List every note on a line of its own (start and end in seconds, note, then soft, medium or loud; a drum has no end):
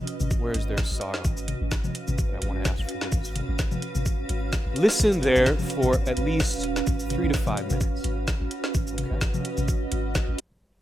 0.00 10.41 C#4 loud
0.00 10.41 F#4 medium
0.00 10.41 B4 medium
0.00 0.38 D#5 medium
0.07 closed hi-hat medium
0.20 0.49 G#1 medium
0.20 high tom medium
0.20 shaker soft
0.31 kick loud
0.31 shaker medium
0.35 7.88 F5 medium
0.54 0.84 G#1 medium
0.54 closed hi-hat medium
0.78 kick loud
0.78 snare medium
0.78 shaker medium
0.90 0.98 G#1 medium
1.01 closed hi-hat medium
1.14 snare medium
1.25 1.54 G#1 loud
1.25 kick loud
1.25 shaker medium
1.37 shaker soft
1.48 closed hi-hat medium
1.48 high tom medium
1.61 1.90 G#1 medium
1.71 kick loud
1.71 snare medium
1.71 shaker medium
1.84 high tom medium
1.84 low conga medium
1.84 shaker soft
1.95 closed hi-hat medium
2.08 2.36 G#1 medium
2.08 high tom medium
2.08 shaker soft
2.18 kick loud
2.18 shaker medium
2.42 2.72 G#1 medium
2.42 closed hi-hat medium
2.65 kick loud
2.65 snare medium
2.65 shaker medium
2.78 2.85 G#1 medium
2.89 closed hi-hat medium
3.01 snare medium
3.12 3.42 G#1 loud
3.12 kick loud
3.12 shaker medium
3.25 shaker soft
3.35 closed hi-hat medium
3.35 high tom medium
3.48 3.77 G#1 medium
3.59 kick loud
3.59 snare medium
3.59 shaker medium
3.72 high tom medium
3.72 low conga medium
3.72 shaker soft
3.82 closed hi-hat medium
3.95 4.24 G#1 medium
3.95 high tom medium
3.95 shaker soft
4.06 kick loud
4.06 shaker medium
4.29 4.59 G#1 medium
4.29 closed hi-hat medium
4.53 kick loud
4.53 snare medium
4.53 shaker medium
4.65 4.73 G#1 medium
4.76 closed hi-hat medium
4.89 snare medium
4.99 5.29 G#1 loud
4.99 kick loud
4.99 shaker medium
5.12 shaker soft
5.23 closed hi-hat medium
5.23 high tom medium
5.36 5.65 G#1 medium
5.36 shaker soft
5.46 kick loud
5.46 snare medium
5.46 shaker medium
5.59 high tom medium
5.59 low conga medium
5.59 shaker soft
5.70 closed hi-hat medium
5.82 6.11 G#1 medium
5.82 high tom medium
5.82 shaker soft
5.93 kick loud
5.93 shaker medium
6.06 shaker soft
6.17 6.54 G#1 medium
6.17 closed hi-hat medium
6.40 kick loud
6.40 snare loud
6.40 shaker medium
6.53 6.82 D#1 medium
6.53 shaker soft
6.64 closed hi-hat medium
6.76 snare medium
6.76 shaker soft
6.87 7.17 G#1 loud
6.87 kick loud
6.87 shaker medium
7.00 shaker soft
7.10 closed hi-hat medium
7.10 high tom medium
7.23 7.52 G#1 medium
7.34 kick loud
7.34 snare loud
7.34 shaker medium
7.46 high tom medium
7.46 low conga medium
7.46 shaker soft
7.57 closed hi-hat medium
7.70 7.99 G#1 medium
7.70 high tom medium
7.70 shaker soft
7.81 kick loud
7.81 shaker medium
7.86 10.41 D#5 medium
8.04 8.34 G#1 medium
8.04 closed hi-hat medium
8.28 kick loud
8.28 snare loud
8.28 shaker medium
8.40 8.48 G#1 medium
8.51 closed hi-hat medium
8.64 snare medium
8.74 9.04 G#1 loud
8.74 kick loud
8.74 shaker medium
8.87 shaker soft
8.98 closed hi-hat loud
8.98 high tom medium
9.11 9.39 G#1 medium
9.21 kick loud
9.21 snare medium
9.21 shaker medium
9.34 high tom medium
9.34 low conga medium
9.34 shaker soft
9.45 closed hi-hat loud
9.57 9.86 G#1 medium
9.57 high tom medium
9.57 shaker soft
9.68 kick loud
9.68 shaker medium
9.92 10.21 G#1 medium
9.92 closed hi-hat medium
10.15 kick loud
10.15 snare loud
10.15 shaker medium
10.28 10.35 G#1 medium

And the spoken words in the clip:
where is there sorrow that I want to ask forgiveness for? Listen there for at least three to five minutes. Okay?